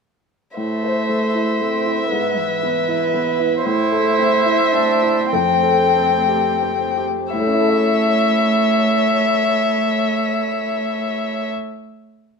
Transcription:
0.57 2.08 A2 soft
0.57 1.56 A3 soft
0.57 2.08 A3 soft
0.57 5.28 E4 soft
0.57 2.08 C5 soft
0.57 3.61 E5 soft
0.84 1.25 C5 soft
1.09 1.50 A3 soft
1.35 1.76 E4 soft
1.60 2.02 A3 soft
1.60 2.11 C4 medium
1.86 2.12 E4 soft
2.12 3.61 G#2 soft
2.12 2.38 B3 soft
2.12 3.66 B3 soft
2.12 3.66 B4 soft
2.12 3.63 B4 soft
2.37 3.65 E3 medium
2.37 2.78 B4 soft
2.63 3.03 B3 soft
2.88 3.29 E4 soft
3.14 3.55 B3 soft
3.39 3.66 E4 soft
3.64 5.28 A2 medium
3.64 7.32 A3 soft
3.64 4.74 E4 medium
3.64 5.34 C5 medium
3.64 7.33 C5 soft
3.64 5.28 E5 medium
3.92 4.34 A4 soft
4.19 4.62 C4 soft
4.45 4.90 E4 soft
4.72 5.21 C4 soft
4.72 5.31 D4 medium
5.03 5.33 E4 soft
5.32 7.29 F2 soft
5.32 6.94 C4 medium
5.32 7.34 G4 soft
5.32 7.05 A4 soft
5.32 7.02 G5 medium
5.63 6.15 A4 soft
5.96 6.49 C4 soft
6.28 6.83 G4 soft
6.62 7.19 C4 soft
6.97 7.33 G4 soft
7.33 11.47 A2 soft
7.33 11.47 A3 medium
7.33 11.48 E4 soft
7.33 11.47 C#5 soft
7.33 11.48 C#5 medium
7.33 11.47 E5 medium
7.40 11.55 A3 soft
7.47 11.61 C#4 soft
7.54 11.68 E4 soft
7.61 11.75 A4 soft
7.68 11.82 E5 soft

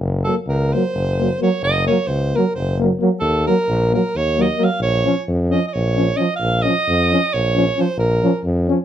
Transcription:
0.00 0.27 F#1 medium
0.24 0.35 F#3 medium
0.24 0.37 A#3 soft
0.24 0.35 A4 medium
0.47 0.74 C#2 medium
0.47 0.75 A#4 medium
0.73 0.84 F#3 medium
0.73 0.83 A#3 medium
0.73 1.40 C5 loud
0.94 1.31 F#1 medium
1.19 1.30 F#3 medium
1.19 1.28 A#3 medium
1.40 1.50 F#3 medium
1.40 1.49 A#3 medium
1.40 1.62 C#5 medium
1.62 1.88 F#1 medium
1.62 1.87 D#5 loud
1.88 1.98 F#3 medium
1.88 1.96 A#3 medium
1.88 2.08 C#5 loud
2.07 2.34 C#2 medium
2.07 2.38 C5 loud
2.34 2.45 F#3 medium
2.34 2.43 A#3 medium
2.34 2.55 A#4 medium
2.55 2.92 F#1 medium
2.55 2.78 C5 medium
2.79 2.88 A#3 medium
2.83 2.91 F#3 medium
3.00 3.10 F#3 medium
3.00 3.08 A#3 medium
3.20 3.47 D#2 medium
3.20 3.45 A4 loud
3.46 3.57 F#3 medium
3.46 3.55 A#3 medium
3.46 3.91 A#4 medium
3.68 3.94 A#1 loud
3.92 4.02 F#3 medium
3.92 4.01 A#3 medium
3.92 4.18 A#4 medium
4.15 4.51 D#2 medium
4.15 4.43 C#5 loud
4.37 4.47 F#3 medium
4.37 4.46 A#3 medium
4.42 4.66 D#5 medium
4.57 4.68 F#3 medium
4.57 4.66 A#3 medium
4.64 4.82 F5 loud
4.80 5.06 A#1 medium
4.80 5.25 C#5 loud
5.05 5.14 F3 medium
5.05 5.14 C#4 medium
5.28 5.53 F2 medium
5.50 5.62 F3 medium
5.50 5.60 C#4 medium
5.50 5.66 D#5 medium
5.68 5.75 D#5 medium
5.73 6.11 A#1 medium
5.73 6.18 C#5 medium
5.96 6.07 F3 soft
5.96 6.05 C#4 medium
6.16 6.27 F3 medium
6.16 6.25 C#4 soft
6.16 6.35 D#5 medium
6.36 6.64 F5 loud
6.40 6.66 A#1 medium
6.62 6.73 C#4 medium
6.62 7.35 D#5 loud
6.66 6.75 F3 medium
6.88 7.13 F2 medium
7.12 7.20 F3 medium
7.12 7.21 C#4 medium
7.33 7.69 A#1 medium
7.33 7.82 C#5 loud
7.56 7.65 F3 medium
7.56 7.65 C#4 medium
7.77 7.86 F3 medium
7.77 7.85 C#4 medium
7.77 7.98 C5 medium
7.97 8.23 A#1 medium
7.97 8.41 A#4 medium
8.23 8.32 F3 medium
8.23 8.32 C#4 medium
8.44 8.70 F2 loud
8.68 8.79 F3 medium
8.68 8.77 C#4 medium

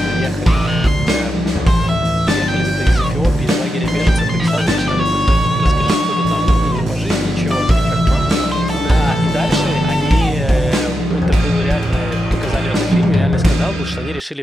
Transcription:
0.00 0.42 G1 medium
0.00 0.23 G5 medium
0.24 open hi-hat medium
0.46 0.81 A1 medium
0.46 0.66 C5 medium
0.46 0.66 E5 loud
0.46 kick loud
0.46 open hi-hat medium
0.67 0.85 E5 medium
0.67 0.86 G5 medium
0.84 1.05 D2 medium
0.84 1.18 C6 loud
0.84 kick medium
0.84 open hi-hat medium
1.06 1.62 C2 medium
1.06 snare loud
1.06 open hi-hat medium
1.46 snare medium
1.56 floor tom medium
1.66 2.02 A1 medium
1.66 1.86 C5 loud
1.66 kick loud
1.66 open hi-hat medium
1.89 2.26 E5 medium
2.04 2.24 A1 medium
2.04 open hi-hat medium
2.26 2.82 G1 medium
2.26 2.46 A5 medium
2.26 snare loud
2.26 open hi-hat medium
2.48 3.06 G5 loud
2.65 open hi-hat medium
2.86 3.22 A1 medium
2.86 kick loud
2.86 open hi-hat medium
3.24 3.45 D2 medium
3.24 kick medium
3.24 open hi-hat medium
3.46 muted picked electric bass stroke soft
3.46 snare loud
3.46 open hi-hat medium
3.84 4.05 A1 medium
3.84 open hi-hat medium
3.88 4.07 C6 medium
3.98 snare soft
4.06 4.42 A1 medium
4.06 4.18 G5 medium
4.06 kick loud
4.06 open hi-hat medium
4.18 4.26 A5 medium
4.30 4.46 C6 medium
4.40 4.44 A5 medium
4.44 4.65 A1 medium
4.44 4.60 E5 medium
4.44 open hi-hat medium
4.58 4.66 G5 medium
4.66 5.23 G1 medium
4.66 4.78 A5 medium
4.66 snare loud
4.66 open hi-hat medium
4.78 4.86 G5 medium
4.88 4.99 D5 medium
4.99 6.79 C#5 loud
5.05 open hi-hat medium
5.28 5.63 A1 medium
5.28 kick loud
5.28 open hi-hat medium
5.66 5.86 D2 loud
5.66 kick medium
5.66 open hi-hat medium
5.87 muted picked electric bass stroke soft
5.87 snare loud
5.87 open hi-hat medium
6.25 6.46 A1 medium
6.25 open hi-hat medium
6.48 6.83 A1 loud
6.48 kick loud
6.48 open hi-hat medium
6.85 7.06 A1 medium
6.85 open hi-hat medium
7.09 7.65 G1 medium
7.09 snare loud
7.09 open hi-hat medium
7.47 7.69 D5 loud
7.47 open hi-hat medium
7.69 8.04 A1 medium
7.69 8.48 E5 loud
7.69 kick loud
7.69 open hi-hat medium
8.07 8.28 D2 medium
8.07 kick medium
8.07 open hi-hat medium
8.29 8.86 C2 loud
8.29 snare loud
8.29 open hi-hat medium
8.52 8.70 C5 medium
8.68 8.89 A4 medium
8.68 open hi-hat medium
8.90 9.25 A1 loud
8.90 9.10 A4 loud
8.90 kick loud
8.90 open hi-hat medium
9.11 10.28 A4 loud
9.27 9.48 A1 medium
9.27 open hi-hat medium
9.49 10.06 G1 loud
9.49 snare loud
9.49 open hi-hat medium
9.89 open hi-hat medium
10.10 10.46 A1 medium
10.10 kick loud
10.10 open hi-hat medium
10.48 10.69 D2 medium
10.48 kick medium
10.48 open hi-hat medium
10.70 11.27 C2 loud
10.70 snare loud
10.70 open hi-hat medium
11.11 high tom medium
11.22 floor tom medium
11.32 13.31 A1 medium
11.32 kick loud
11.32 crash medium
11.71 kick medium
11.71 crash soft
11.83 crash soft
11.93 kick medium
11.93 crash soft
12.12 crash soft
12.31 kick medium
12.31 crash soft
12.43 crash soft
12.53 kick medium
12.53 crash soft
12.74 snare medium
12.91 high tom medium
13.03 mid tom medium
13.14 mid tom loud
13.33 floor tom medium
13.44 13.66 A1 medium
13.44 kick loud
13.44 snare medium
13.44 crash loud

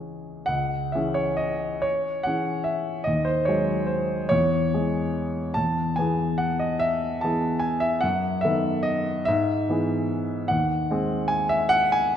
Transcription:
0.00 0.45 E3 soft
0.00 0.45 C#4 soft
0.00 0.45 G#4 soft
0.46 0.94 C#2 soft
0.46 0.94 F#5 medium
0.92 2.23 E3 soft
0.92 2.23 C#4 soft
0.92 2.23 G#4 soft
0.92 1.16 E5 medium
1.14 1.39 C#5 medium
1.37 1.82 D#5 medium
1.82 2.26 C#5 medium
2.23 3.04 E3 soft
2.23 3.04 C#4 soft
2.23 3.04 G#4 soft
2.23 2.66 F#5 medium
2.64 3.06 E5 medium
3.04 3.47 D#2 soft
3.04 3.26 D#5 medium
3.25 3.47 C5 medium
3.45 4.28 F#3 soft
3.45 4.28 G#3 soft
3.45 4.29 G#4 soft
3.45 3.88 C#5 medium
3.87 4.31 C5 medium
4.29 4.73 E2 medium
4.29 5.56 C#5 medium
4.74 5.53 E3 soft
4.74 5.54 G#3 soft
4.74 5.54 G#4 soft
5.54 5.98 E2 soft
5.54 5.98 A5 medium
5.96 7.20 E3 soft
5.96 7.20 B3 soft
5.96 7.20 G#4 soft
5.96 6.39 G#5 medium
6.38 6.60 F#5 medium
6.59 6.82 D#5 medium
6.79 7.22 E5 medium
7.21 7.99 E3 soft
7.21 7.99 B3 soft
7.21 8.00 G#4 soft
7.21 7.62 A5 medium
7.59 7.81 G#5 medium
7.80 8.02 E5 medium
8.01 8.43 F#2 soft
8.01 8.43 F#5 medium
8.41 9.24 D#3 soft
8.41 9.24 B3 soft
8.41 9.24 A4 soft
8.41 8.85 E5 medium
8.83 9.26 D#5 medium
9.25 9.68 G#2 medium
9.25 10.50 E5 medium
9.69 10.47 E3 soft
9.69 10.47 B3 soft
9.69 10.48 G#4 soft
10.48 10.90 D#2 medium
10.48 11.30 F#5 medium
10.91 12.14 G#3 soft
10.91 12.14 C4 soft
10.91 12.15 G#4 medium
11.28 11.50 G#5 medium
11.49 11.72 E5 medium
11.69 11.93 F#5 loud
11.92 12.17 G#5 medium

